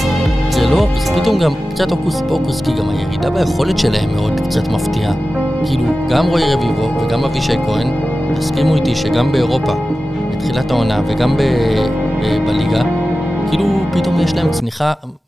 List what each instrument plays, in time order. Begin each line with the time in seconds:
Already playing: upright piano D#3 A#3 D#4 G#4, string quartet A#3 C4 G#4, violin C5
0.00 double bass section F1, upright piano C4
0.26 upright piano D#3, kick
0.52 double bass section C2, upright piano C4, shaker
0.79 upright piano D#3, kick
1.06 double bass section F2, upright piano C4, shaker
1.32 double bass section F1, upright piano D#3, string quartet F3
1.60 upright piano G#3
1.77 string quartet D#4
1.86 upright piano D#3
2.13 upright piano C4
2.40 upright piano D#3
2.66 upright piano D#4
2.93 upright piano D#3
3.20 upright piano F4
3.47 upright piano D#3
3.74 upright piano G#3
4.01 upright piano D#3
4.28 upright piano C4
4.55 upright piano D#3
4.81 upright piano G#3
5.08 upright piano D#3
5.35 upright piano C4
5.61 double bass section F1, upright piano D#3, string quartet A#3
5.88 upright piano D#4
6.15 upright piano D#3
6.42 upright piano G#4
6.69 upright piano D#3
6.96 upright piano A#3
7.22 upright piano D#3
7.49 upright piano C4
7.76 upright piano D#3
8.02 upright piano A#3
8.30 upright piano D#3
8.56 upright piano C4
8.83 upright piano D#3
9.10 upright piano D#4
9.37 upright piano D#3
9.63 upright piano G#4
9.90 double bass section F1, upright piano D#3, string quartet F3
10.17 upright piano G#3
10.44 upright piano D#3
10.62 string quartet D#4
10.70 upright piano C4
10.97 upright piano D#3
11.24 upright piano G#3
11.50 upright piano D#3
11.77 upright piano C4
12.04 upright piano D#3
12.31 upright piano D#4
12.57 upright piano D#3
12.84 upright piano F4
13.11 upright piano D#3
13.38 upright piano G#3
13.65 upright piano D#3
13.92 upright piano C4
14.18 double bass section F1, upright piano D#3, string quartet A#3
14.45 upright piano A#3